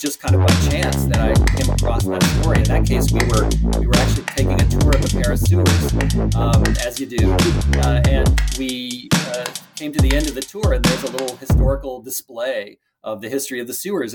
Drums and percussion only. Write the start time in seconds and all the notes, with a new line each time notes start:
0.06 closed hi-hat
0.28 closed hi-hat
0.49 snare, closed hi-hat
0.71 closed hi-hat
0.83 finger snap
0.92 closed hi-hat
1.14 finger snap, kick, closed hi-hat
1.36 kick, closed hi-hat
1.47 finger snap
1.57 closed hi-hat
1.61 closed hi-hat
1.64 closed hi-hat
1.78 closed hi-hat
2.00 closed hi-hat
2.22 snare, closed hi-hat
2.43 closed hi-hat
2.55 finger snap, kick
2.65 closed hi-hat
2.87 closed hi-hat
3.08 closed hi-hat
3.20 finger snap
3.30 closed hi-hat
3.34 closed hi-hat
3.37 closed hi-hat
3.51 closed hi-hat
3.73 closed hi-hat
3.94 snare, closed hi-hat
4.16 closed hi-hat
4.28 finger snap
4.38 closed hi-hat
4.59 finger snap, kick, closed hi-hat
4.71 closed hi-hat
4.81 kick, closed hi-hat
4.93 finger snap
5.02 closed hi-hat
5.06 closed hi-hat
5.09 closed hi-hat
5.24 closed hi-hat
5.45 closed hi-hat
5.67 snare, closed hi-hat
5.89 closed hi-hat
6.01 finger snap
6.10 closed hi-hat
6.32 closed hi-hat
6.53 kick, closed hi-hat
6.65 finger snap
6.75 closed hi-hat
6.79 closed hi-hat
6.82 closed hi-hat
6.97 closed hi-hat
7.18 kick, closed hi-hat
7.40 snare, closed hi-hat
7.61 closed hi-hat
7.73 finger snap
7.83 closed hi-hat
8.04 finger snap, kick, closed hi-hat
8.26 kick, closed hi-hat
8.38 finger snap
8.48 closed hi-hat
8.52 closed hi-hat
8.55 closed hi-hat
8.69 closed hi-hat
8.91 closed hi-hat
9.12 snare, closed hi-hat
9.34 closed hi-hat
9.46 finger snap
9.55 closed hi-hat
9.77 closed hi-hat
9.99 kick, closed hi-hat
10.11 finger snap
10.20 closed hi-hat
10.24 closed hi-hat
10.27 closed hi-hat
10.42 closed hi-hat
10.63 kick, closed hi-hat
10.85 snare, closed hi-hat
11.07 closed hi-hat
11.18 finger snap
11.28 closed hi-hat
11.50 kick